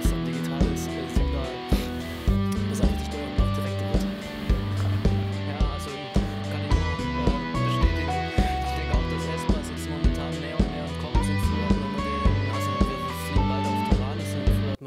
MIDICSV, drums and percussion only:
0, 0, Header, 1, 2, 480
1, 0, Start_track
1, 0, Tempo, 554529
1, 42, Time_signature, 4, 2, 24, 8
1, 12767, End_track
2, 0, Start_track
2, 0, Title_t, "Drums"
2, 42, Note_on_c, 9, 36, 101
2, 129, Note_off_c, 9, 36, 0
2, 285, Note_on_c, 9, 42, 80
2, 371, Note_off_c, 9, 42, 0
2, 525, Note_on_c, 9, 36, 102
2, 530, Note_on_c, 9, 38, 97
2, 611, Note_off_c, 9, 36, 0
2, 617, Note_off_c, 9, 38, 0
2, 767, Note_on_c, 9, 42, 79
2, 854, Note_off_c, 9, 42, 0
2, 1006, Note_on_c, 9, 36, 102
2, 1093, Note_off_c, 9, 36, 0
2, 1246, Note_on_c, 9, 42, 69
2, 1333, Note_off_c, 9, 42, 0
2, 1488, Note_on_c, 9, 36, 106
2, 1494, Note_on_c, 9, 38, 102
2, 1574, Note_off_c, 9, 36, 0
2, 1581, Note_off_c, 9, 38, 0
2, 1732, Note_on_c, 9, 42, 70
2, 1818, Note_off_c, 9, 42, 0
2, 1970, Note_on_c, 9, 36, 100
2, 2056, Note_off_c, 9, 36, 0
2, 2212, Note_on_c, 9, 42, 71
2, 2299, Note_off_c, 9, 42, 0
2, 2449, Note_on_c, 9, 36, 101
2, 2455, Note_on_c, 9, 38, 106
2, 2536, Note_off_c, 9, 36, 0
2, 2542, Note_off_c, 9, 38, 0
2, 2692, Note_on_c, 9, 42, 83
2, 2779, Note_off_c, 9, 42, 0
2, 2929, Note_on_c, 9, 36, 104
2, 3016, Note_off_c, 9, 36, 0
2, 3171, Note_on_c, 9, 42, 78
2, 3257, Note_off_c, 9, 42, 0
2, 3411, Note_on_c, 9, 36, 98
2, 3418, Note_on_c, 9, 38, 106
2, 3498, Note_off_c, 9, 36, 0
2, 3505, Note_off_c, 9, 38, 0
2, 3649, Note_on_c, 9, 42, 85
2, 3736, Note_off_c, 9, 42, 0
2, 3891, Note_on_c, 9, 36, 107
2, 3977, Note_off_c, 9, 36, 0
2, 4128, Note_on_c, 9, 42, 88
2, 4214, Note_off_c, 9, 42, 0
2, 4371, Note_on_c, 9, 36, 100
2, 4372, Note_on_c, 9, 38, 111
2, 4457, Note_off_c, 9, 36, 0
2, 4458, Note_off_c, 9, 38, 0
2, 4607, Note_on_c, 9, 42, 78
2, 4694, Note_off_c, 9, 42, 0
2, 4852, Note_on_c, 9, 36, 98
2, 4938, Note_off_c, 9, 36, 0
2, 5086, Note_on_c, 9, 42, 80
2, 5173, Note_off_c, 9, 42, 0
2, 5331, Note_on_c, 9, 36, 105
2, 5332, Note_on_c, 9, 38, 110
2, 5418, Note_off_c, 9, 36, 0
2, 5419, Note_off_c, 9, 38, 0
2, 5572, Note_on_c, 9, 42, 74
2, 5659, Note_off_c, 9, 42, 0
2, 5809, Note_on_c, 9, 49, 92
2, 5813, Note_on_c, 9, 36, 110
2, 5895, Note_off_c, 9, 49, 0
2, 5899, Note_off_c, 9, 36, 0
2, 6048, Note_on_c, 9, 42, 93
2, 6135, Note_off_c, 9, 42, 0
2, 6293, Note_on_c, 9, 36, 100
2, 6294, Note_on_c, 9, 38, 107
2, 6379, Note_off_c, 9, 36, 0
2, 6381, Note_off_c, 9, 38, 0
2, 6532, Note_on_c, 9, 42, 92
2, 6619, Note_off_c, 9, 42, 0
2, 6774, Note_on_c, 9, 36, 102
2, 6860, Note_off_c, 9, 36, 0
2, 7012, Note_on_c, 9, 42, 92
2, 7099, Note_off_c, 9, 42, 0
2, 7254, Note_on_c, 9, 36, 113
2, 7256, Note_on_c, 9, 38, 113
2, 7341, Note_off_c, 9, 36, 0
2, 7343, Note_off_c, 9, 38, 0
2, 7495, Note_on_c, 9, 42, 94
2, 7582, Note_off_c, 9, 42, 0
2, 7735, Note_on_c, 9, 36, 106
2, 7822, Note_off_c, 9, 36, 0
2, 7974, Note_on_c, 9, 42, 93
2, 8061, Note_off_c, 9, 42, 0
2, 8215, Note_on_c, 9, 36, 100
2, 8219, Note_on_c, 9, 38, 108
2, 8302, Note_off_c, 9, 36, 0
2, 8306, Note_off_c, 9, 38, 0
2, 8454, Note_on_c, 9, 42, 89
2, 8541, Note_off_c, 9, 42, 0
2, 8693, Note_on_c, 9, 36, 100
2, 8780, Note_off_c, 9, 36, 0
2, 8933, Note_on_c, 9, 42, 89
2, 9020, Note_off_c, 9, 42, 0
2, 9171, Note_on_c, 9, 36, 105
2, 9175, Note_on_c, 9, 38, 105
2, 9258, Note_off_c, 9, 36, 0
2, 9261, Note_off_c, 9, 38, 0
2, 9411, Note_on_c, 9, 42, 91
2, 9497, Note_off_c, 9, 42, 0
2, 9649, Note_on_c, 9, 36, 104
2, 9736, Note_off_c, 9, 36, 0
2, 9892, Note_on_c, 9, 42, 81
2, 9978, Note_off_c, 9, 42, 0
2, 10128, Note_on_c, 9, 36, 102
2, 10133, Note_on_c, 9, 38, 108
2, 10215, Note_off_c, 9, 36, 0
2, 10220, Note_off_c, 9, 38, 0
2, 10370, Note_on_c, 9, 42, 92
2, 10457, Note_off_c, 9, 42, 0
2, 10606, Note_on_c, 9, 36, 103
2, 10693, Note_off_c, 9, 36, 0
2, 10847, Note_on_c, 9, 42, 86
2, 10934, Note_off_c, 9, 42, 0
2, 11085, Note_on_c, 9, 36, 111
2, 11089, Note_on_c, 9, 38, 115
2, 11172, Note_off_c, 9, 36, 0
2, 11176, Note_off_c, 9, 38, 0
2, 11326, Note_on_c, 9, 42, 95
2, 11412, Note_off_c, 9, 42, 0
2, 11565, Note_on_c, 9, 36, 109
2, 11651, Note_off_c, 9, 36, 0
2, 11805, Note_on_c, 9, 42, 101
2, 11892, Note_off_c, 9, 42, 0
2, 12045, Note_on_c, 9, 36, 107
2, 12049, Note_on_c, 9, 38, 108
2, 12132, Note_off_c, 9, 36, 0
2, 12136, Note_off_c, 9, 38, 0
2, 12286, Note_on_c, 9, 42, 89
2, 12373, Note_off_c, 9, 42, 0
2, 12524, Note_on_c, 9, 36, 100
2, 12610, Note_off_c, 9, 36, 0
2, 12767, End_track
0, 0, End_of_file